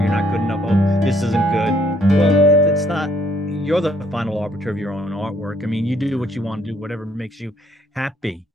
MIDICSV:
0, 0, Header, 1, 2, 480
1, 0, Start_track
1, 0, Key_signature, 1, "major"
1, 0, Tempo, 1229508
1, 269, Tempo, 1310044
1, 749, Time_signature, 4, 2, 24, 8
1, 749, Tempo, 1354402
1, 3056, End_track
2, 0, Start_track
2, 0, Title_t, "Nylon-string guitar"
2, 0, Program_c, 0, 24
2, 0, Note_on_c, 0, 43, 64
2, 0, Note_on_c, 0, 60, 47
2, 0, Note_on_c, 0, 67, 51
2, 28, Note_on_c, 0, 52, 46
2, 261, Note_off_c, 0, 43, 0
2, 265, Note_on_c, 0, 43, 47
2, 388, Note_off_c, 0, 67, 0
2, 390, Note_on_c, 0, 64, 45
2, 498, Note_off_c, 0, 52, 0
2, 502, Note_on_c, 0, 52, 44
2, 621, Note_off_c, 0, 60, 0
2, 626, Note_on_c, 0, 60, 39
2, 718, Note_off_c, 0, 52, 0
2, 719, Note_off_c, 0, 60, 0
2, 722, Note_off_c, 0, 64, 0
2, 748, Note_off_c, 0, 43, 0
2, 752, Note_on_c, 0, 43, 49
2, 784, Note_on_c, 0, 50, 46
2, 820, Note_on_c, 0, 59, 45
2, 855, Note_on_c, 0, 62, 48
2, 2416, Note_off_c, 0, 43, 0
2, 2447, Note_off_c, 0, 50, 0
2, 2484, Note_off_c, 0, 59, 0
2, 2518, Note_off_c, 0, 62, 0
2, 3056, End_track
0, 0, End_of_file